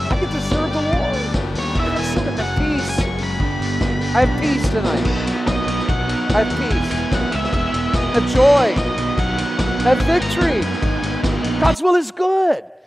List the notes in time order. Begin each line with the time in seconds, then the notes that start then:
Already playing: E5
0.08 G1 G3 B3 D4 G4 A4 D5 G5 B5, kick
0.13 D5
0.29 G1, open hi-hat
0.51 G1, kick, snare
0.71 G3 B3 D4 G4, open hi-hat
0.93 B1, kick
1.13 D2, open hi-hat
1.32 G1 G3 B3 D4 G4, kick, snare
1.54 D#2, snare, open hi-hat
1.59 C#5
1.73 E1 E2 E3 G#3 B3 E4 G#4 B4 E5, kick, crash
1.77 G#4 E5
1.96 E1 G#5, open hi-hat
2.16 G#1, kick, snare
2.36 F#1 F#3 G#3 C#4 F#4 G#4 C#5 F#5 C#6, open hi-hat
2.40 F#5
2.57 C#2, kick
2.77 F#1, snare, open hi-hat
2.90 G#5
2.98 F#1 F#3 G#3 C#4 G#4 C#6, kick, snare
3.18 F#3 C#4 F#4 G#4, open hi-hat
3.23 B5
3.37 G1 G3 B3 D4 A4 D5 G5 B5, kick
3.43 G4
3.60 G1, open hi-hat
3.81 G1, kick, snare
4.01 G3 B3 D4 G4, open hi-hat
4.20 B1 G3 B3 D4 A4, kick
4.43 D2, snare, open hi-hat
4.63 G1 G3 B3 D4 G4, kick, snare
4.84 A#1, snare
4.95 snare
5.03 B1 B2 D#3 F#3 B3 D#4 B4 D#5 F#5 D#6, kick, crash
5.24 B2 D#3 F#3 B3 D#4 B4, snare, ride
5.45 B1 B2 D#3 F#3 B3 D#4 B4 D#5, kick, snare, ride
5.66 B1 B2 D#3 F#3 B3 D#4 B4, ride
5.79 snare
5.87 B1 B2 D#3 F#3 B3 D#4 B4 F#5, kick, ride
6.06 B2 D#3 F#3 B3 D#4 B4, ride
6.28 B1 B2 D#3 F#3 B3 D#4 B4 F#5, kick, snare, ride
6.50 D#2 B2 D#3 F#3 B3 D#4 B4, ride
6.69 E1 E2 E3 G#3 B3 E4 G#4 B4 E5 G#5 E6, kick, ride
6.91 E1 E2 E3 G#3 B3 E4 G#4, ride
7.11 B1 E2 E3 G#3 B3 E4 G#4 F#5, kick, snare, ride
7.31 C#2 E2 E3 G#3 B3 E4 G#4 E5, ride
7.44 snare
7.51 E1 E2 E3 G#3 B3 E4 G#4 E5, kick, ride
7.72 E1 E2 E3 G#3 B3 E4 G#4, ride
7.92 E1 E2 E3 G#3 B3 E4 G#4 D#5, kick, snare, ride
8.13 B1 B2 D#3 F#3 B3 D#4 B4 D#5 F#5 D#6, ride
8.34 B1 B2 D#3 F#3 B3 D#4 B4, kick, crash
8.56 B2 D#3 F#3 B3 D#4 B4, snare, ride
8.75 B1 B2 D#3 F#3 B3 D#4 B4 D#5, kick, snare, ride
8.95 B1 B2 D#3 F#3 B3 D#4 B4, ride
9.15 B1 B2 D#3 F#3 B3 D#4 B4 F#5, kick, ride
9.37 B2 D#3 F#3 B3 D#4 B4, ride
9.56 B1 B2 D#3 F#3 B3 D#4 B4 F#5, kick, snare, ride
9.78 B1 B2 D#3 F#3 B3 D#4 B4, ride
9.98 G#1 G#2 D#3 G#3 B3 D#4 B4 G#5, kick, ride
10.19 G#1 G#2 D#3 G#3 B3 D#4 B4 A#5, snare, ride
10.39 D#2 G#2 D#3 G#3 B3 D#4 B4 G#5, kick, snare, ride
10.60 F#2 G#2 D#3 G#3 B3 D#4 B4, ride
10.72 snare
10.81 G#1 G#2 D#3 G#3 B3 D#4 B4, kick, ride
11.01 G#1 G#2 D#3 G#3 B3 D#4 B4, ride
11.21 G#1 G#2 D#3 G#3 B3 D#4 B4, kick, snare, ride
11.43 A#1 G#2 D#3 G#3 B3 D#4 B4, ride
11.61 B1 B2 D#3 F#3 B3 D#4 B4 F#5, kick, crash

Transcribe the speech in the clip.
I get to serve the Lord. God's so good. I have peace. I have peace tonight. I have peace. I have joy. I have victory. God's will is good.